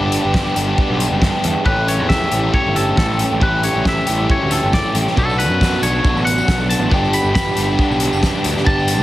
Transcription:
Already playing: picked electric bass G1, overdriven electric guitar G2 D3 G3 B3 D4 G4, tonewheel organ B4 F#5 G5, clean electric guitar D5
0.12 closed hi-hat
0.24 picked electric bass G1
0.34 kick, snare
0.55 picked electric bass G1, overdriven electric guitar B3 D4 G4, closed hi-hat
0.78 kick
0.90 picked electric bass B1
1.00 closed hi-hat
1.11 picked electric bass F#1
1.22 kick, snare
1.44 picked electric bass E2, closed hi-hat
1.64 picked electric bass A1, overdriven electric guitar A2 E3 G3 A3 C#4, tonewheel organ A4 E5, clean electric guitar B4, kick
1.68 overdriven electric guitar G4
1.88 clean electric guitar C#5, closed hi-hat
2.00 picked electric bass E2
2.09 clean electric guitar E5, kick, snare
2.31 picked electric bass A1, overdriven electric guitar E3 A3 C#4 G4, closed hi-hat
2.54 clean electric guitar C#5, kick
2.66 picked electric bass G1
2.76 clean electric guitar A4, closed hi-hat
2.97 picked electric bass A1, clean electric guitar A4, kick, snare
3.19 closed hi-hat
3.32 picked electric bass A1
3.40 picked electric bass A1, overdriven electric guitar A2 E3 G3 A3 C#4 G4, clean electric guitar B4, kick
3.63 clean electric guitar C#5, closed hi-hat
3.76 picked electric bass A1
3.85 clean electric guitar E5, kick, snare
4.06 picked electric bass A1, overdriven electric guitar E3 A3 C#4 G4, closed hi-hat
4.30 clean electric guitar C#5, kick
4.42 picked electric bass D2
4.51 clean electric guitar A4, closed hi-hat
4.63 picked electric bass G1
4.73 clean electric guitar D5, kick, snare
4.95 picked electric bass A1, closed hi-hat
5.07 snare
5.15 picked electric bass B1, overdriven electric guitar B2 F#3 B3 D4 F#4, tonewheel organ D4 F#5 B5, clean electric guitar A4, kick, tambourine
5.29 tambourine
5.39 clean electric guitar B4, closed hi-hat, tambourine
5.49 picked electric bass F#2
5.61 kick, snare, tambourine
5.73 tambourine
5.80 picked electric bass B1, overdriven electric guitar B3 D4 F#4, clean electric guitar C#5, closed hi-hat, tambourine
5.84 overdriven electric guitar F#3
5.95 tambourine
6.05 kick, tambourine
6.14 picked electric bass A1, tambourine
6.25 clean electric guitar F#5, closed hi-hat
6.38 tambourine
6.48 picked electric bass B1, kick, snare, tambourine
6.60 tambourine
6.69 clean electric guitar A5, closed hi-hat, tambourine
6.80 picked electric bass A1, tambourine
6.89 picked electric bass G1, overdriven electric guitar G2 D3 G3 B3 D4 G4, tonewheel organ G4 B5, kick, tambourine
7.04 tambourine
7.13 clean electric guitar B5, closed hi-hat, tambourine
7.24 picked electric bass G1
7.35 clean electric guitar B5, kick, snare, tambourine
7.48 tambourine
7.55 picked electric bass G1, overdriven electric guitar B3 D4 G4, closed hi-hat, tambourine
7.69 tambourine
7.79 kick, tambourine
7.90 picked electric bass B1, tambourine
8.00 closed hi-hat
8.12 picked electric bass F#1, tambourine
8.23 kick, snare, tambourine
8.35 tambourine
8.44 picked electric bass D2, closed hi-hat, tambourine
8.57 snare, tambourine
8.65 picked electric bass G1, overdriven electric guitar G2 D3 G3 B3 D4 G4, clean electric guitar A5, kick
8.69 tambourine
8.79 tambourine
8.88 closed hi-hat, tambourine

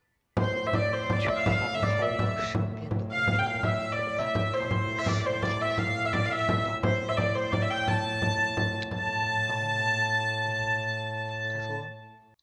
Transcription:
0.37 harmonium A2, hurdy-gurdy C5, frame drum
0.66 hurdy-gurdy E5
0.73 hurdy-gurdy D5, frame drum
0.92 hurdy-gurdy C5, frame drum
1.10 hurdy-gurdy D5, frame drum
1.29 hurdy-gurdy E5
1.35 hurdy-gurdy E5 F5
1.46 hurdy-gurdy F5, frame drum
1.74 hurdy-gurdy E5
1.82 hurdy-gurdy D5, frame drum
2.01 hurdy-gurdy E5, frame drum
2.19 frame drum
2.55 frame drum
2.91 frame drum
3.09 hurdy-gurdy F5, frame drum
3.27 frame drum
3.38 hurdy-gurdy G5
3.46 hurdy-gurdy F5
3.63 hurdy-gurdy E5, frame drum
3.92 hurdy-gurdy D5
4.00 hurdy-gurdy D5
4.18 hurdy-gurdy E5
4.35 frame drum
4.53 hurdy-gurdy C5
4.71 harmonium A2, hurdy-gurdy C5, frame drum
4.98 hurdy-gurdy E5
5.06 hurdy-gurdy D5, frame drum
5.24 hurdy-gurdy C5, frame drum
5.42 hurdy-gurdy D5, frame drum
5.61 hurdy-gurdy E5
5.78 hurdy-gurdy F5, frame drum
6.05 hurdy-gurdy E5
6.13 hurdy-gurdy D5, frame drum
6.25 hurdy-gurdy F5
6.31 hurdy-gurdy E5, frame drum
6.49 frame drum
6.83 hurdy-gurdy C5, frame drum
7.08 hurdy-gurdy E5
7.17 hurdy-gurdy D5, frame drum
7.35 hurdy-gurdy C5, frame drum
7.52 hurdy-gurdy D5, frame drum
7.61 hurdy-gurdy E5
7.70 hurdy-gurdy G5
7.88 hurdy-gurdy A5, frame drum
8.05 frame drum
8.22 frame drum
8.57 frame drum
8.75 frame drum
8.91 harmonium A2, hurdy-gurdy A5, frame drum

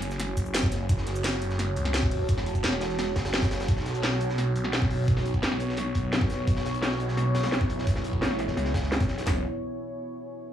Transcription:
Already playing: detuned saw bass F#1, ambient pad F#4 C#5 G#5, downlifter
0.02 closed hi-hat
0.11 snare, shaker
0.20 snare, closed hi-hat, shaker
0.37 detuned saw bass F#1, kick, closed hi-hat, shaker
0.46 shaker
0.54 snare, closed hi-hat, shaker
0.63 kick, snare
0.71 snare, closed hi-hat
0.89 detuned saw bass F#1, ambient pad A5, kick, closed hi-hat, shaker
0.98 snare
1.06 snare, closed hi-hat
1.15 closed hi-hat, shaker
1.24 snare, closed hi-hat, shaker
1.33 snare
1.42 closed hi-hat
1.50 snare, shaker
1.59 snare, closed hi-hat, shaker
1.76 detuned saw bass C#2, closed hi-hat, shaker
1.85 snare, shaker
1.94 snare, closed hi-hat, shaker
2.03 kick
2.11 closed hi-hat, open hi-hat
2.29 detuned saw bass E1, kick, closed hi-hat, shaker
2.38 snare
2.46 closed hi-hat
2.55 kick, shaker
2.64 snare, closed hi-hat, shaker
2.72 snare
2.81 snare, closed hi-hat
2.90 snare, shaker
2.99 snare, closed hi-hat, shaker
3.16 detuned saw bass F#1, kick, snare, closed hi-hat, shaker
3.25 snare, closed hi-hat, shaker
3.33 snare, closed hi-hat, shaker
3.42 kick, snare, closed hi-hat
3.51 detuned saw bass F#1, snare, closed hi-hat
3.60 snare, closed hi-hat
3.68 detuned saw bass B1, ambient pad B3 C#5, kick, closed hi-hat, shaker
3.77 snare
3.86 snare, closed hi-hat
3.95 closed hi-hat, shaker
4.03 snare, closed hi-hat, shaker
4.12 snare
4.21 closed hi-hat
4.30 snare, shaker
4.38 snare, closed hi-hat, shaker
4.56 detuned saw bass B1, closed hi-hat, shaker
4.64 snare, shaker
4.73 snare, closed hi-hat, shaker
4.82 kick
4.90 closed hi-hat, open hi-hat
5.08 kick, closed hi-hat, shaker
5.17 snare
5.25 closed hi-hat
5.34 kick, shaker
5.43 snare, closed hi-hat
5.52 snare
5.60 closed hi-hat
5.69 snare, shaker
5.77 snare, closed hi-hat, shaker
5.95 detuned saw bass B1, kick, closed hi-hat, shaker
6.04 shaker
6.12 snare, closed hi-hat, shaker
6.21 kick, snare
6.30 snare, closed hi-hat
6.48 detuned saw bass B1, ambient pad E4, kick, closed hi-hat, shaker
6.56 snare
6.65 snare, closed hi-hat
6.74 closed hi-hat, shaker
6.82 snare, closed hi-hat
6.91 snare
7.00 closed hi-hat
7.09 snare, shaker
7.17 snare, closed hi-hat
7.35 detuned saw bass B1, snare, closed hi-hat, shaker
7.43 snare, closed hi-hat
7.52 snare, closed hi-hat
7.61 kick
7.70 closed hi-hat
7.79 snare
7.87 kick, closed hi-hat
7.95 snare
8.04 closed hi-hat
8.13 kick, shaker
8.22 detuned saw bass A1, snare, closed hi-hat
8.31 snare
8.39 snare, closed hi-hat
8.48 snare
8.57 detuned saw bass C#2, snare, closed hi-hat
8.65 snare
8.74 kick, snare, closed hi-hat
8.83 snare
8.92 snare, closed hi-hat
9.00 kick, closed hi-hat
9.08 detuned saw bass B1, snare, closed hi-hat
9.18 snare, closed hi-hat
9.27 detuned saw bass F#1, snare, clap, floor tom

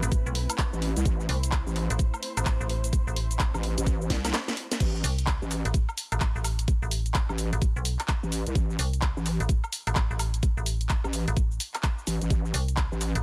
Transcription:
Already playing: string section A3 C4 E4 B4
0.03 fm bass A1, closed hi-hat, cabasa
0.12 kick, closed hi-hat, cabasa
0.26 fm bass B1, cabasa
0.35 open hi-hat
0.50 closed hi-hat, cabasa, high woodblock
0.58 kick, clap, closed hi-hat, cabasa
0.73 wobble bass A1, cabasa
0.82 open hi-hat
0.96 wobble bass C2, closed hi-hat, cabasa
1.05 wobble bass A1, string section C5, kick, closed hi-hat, cabasa
1.20 cabasa
1.29 fm bass C2, open hi-hat
1.43 closed hi-hat, cabasa
1.52 kick, clap, closed hi-hat, cabasa
1.67 wobble bass A1, cabasa
1.75 clap, open hi-hat
1.90 fm bass A1, closed hi-hat, cabasa
1.99 kick, closed hi-hat, cabasa
2.14 cabasa, high woodblock
2.23 open hi-hat
2.37 fm bass A1, closed hi-hat, cabasa, high woodblock
2.45 kick, clap, closed hi-hat, cabasa
2.60 fm bass A1, cabasa
2.69 open hi-hat
2.84 closed hi-hat, cabasa
2.93 kick, closed hi-hat, cabasa
3.07 fm bass A1, cabasa
3.16 open hi-hat
3.31 closed hi-hat, cabasa
3.39 kick, clap, closed hi-hat, cabasa
3.54 wobble bass A1, cabasa, high woodblock
3.63 open hi-hat
3.78 wobble bass A1, closed hi-hat, cabasa
3.87 kick, closed hi-hat, cabasa
4.01 cabasa
4.10 wobble bass C2, kick, snare, open hi-hat
4.25 snare, closed hi-hat, cabasa, high woodblock
4.33 snare, clap, closed hi-hat, cabasa
4.48 snare, cabasa
4.57 open hi-hat
4.72 snare, closed hi-hat, cabasa
4.80 wobble bass A1, kick, closed hi-hat, crash, cabasa
4.95 cabasa
5.04 fm bass C2, open hi-hat, cabasa
5.18 closed hi-hat, cabasa
5.27 kick, clap, closed hi-hat, cabasa
5.42 wobble bass A1, cabasa
5.50 clap, open hi-hat, cabasa
5.65 fm bass A1, closed hi-hat, cabasa
5.74 kick, closed hi-hat, cabasa
5.89 cabasa, high woodblock
5.98 open hi-hat, cabasa
6.12 fm bass A1, closed hi-hat, cabasa, high woodblock
6.20 kick, clap, closed hi-hat, cabasa
6.36 fm bass A1, cabasa
6.44 open hi-hat, cabasa, high woodblock
6.59 closed hi-hat, cabasa
6.68 kick, closed hi-hat, cabasa
6.82 fm bass A1, cabasa
6.91 open hi-hat, cabasa
7.06 closed hi-hat, cabasa
7.14 kick, clap, closed hi-hat, cabasa
7.29 wobble bass A1, cabasa, high woodblock
7.38 open hi-hat, cabasa
7.53 fm bass A1, closed hi-hat, cabasa
7.62 kick, closed hi-hat, cabasa
7.76 fm bass B1, cabasa
7.85 open hi-hat, cabasa
7.99 clap, closed hi-hat, cabasa, high woodblock
8.08 kick, clap, closed hi-hat, cabasa
8.23 wobble bass A1, cabasa
8.32 open hi-hat, cabasa
8.47 wobble bass C2, closed hi-hat, cabasa
8.55 wobble bass A1, kick, closed hi-hat, cabasa
8.70 cabasa
8.79 fm bass C2, open hi-hat, cabasa
8.93 closed hi-hat, cabasa
9.02 kick, clap, closed hi-hat, cabasa
9.17 wobble bass A1, cabasa
9.25 clap, open hi-hat, cabasa
9.40 fm bass A1, closed hi-hat, cabasa
9.49 kick, closed hi-hat, cabasa
9.64 cabasa, high woodblock
9.73 open hi-hat, cabasa
9.87 fm bass A1, closed hi-hat, cabasa, high woodblock
9.95 kick, clap, closed hi-hat, cabasa
10.11 fm bass A1, cabasa
10.19 open hi-hat, cabasa, high woodblock
10.34 closed hi-hat, cabasa
10.43 kick, closed hi-hat, cabasa
10.57 fm bass A1, cabasa
10.66 open hi-hat, cabasa
10.81 closed hi-hat, cabasa
10.89 kick, clap, closed hi-hat, cabasa
11.04 wobble bass A1, cabasa, high woodblock
11.13 open hi-hat, cabasa
11.28 fm bass A1, closed hi-hat, cabasa
11.37 kick, closed hi-hat, cabasa
11.51 cabasa
11.60 open hi-hat, cabasa
11.74 clap, closed hi-hat, cabasa, high woodblock
11.83 kick, clap, closed hi-hat, cabasa
11.98 cabasa
12.07 wobble bass A1, open hi-hat, cabasa
12.22 wobble bass A1, closed hi-hat, cabasa
12.30 wobble bass A1, kick, closed hi-hat, cabasa
12.45 cabasa
12.54 fm bass C2, open hi-hat, cabasa
12.68 closed hi-hat, cabasa
12.77 kick, clap, closed hi-hat, cabasa
12.92 wobble bass A1, cabasa
13.00 clap, open hi-hat, cabasa
13.15 fm bass A1, closed hi-hat, cabasa

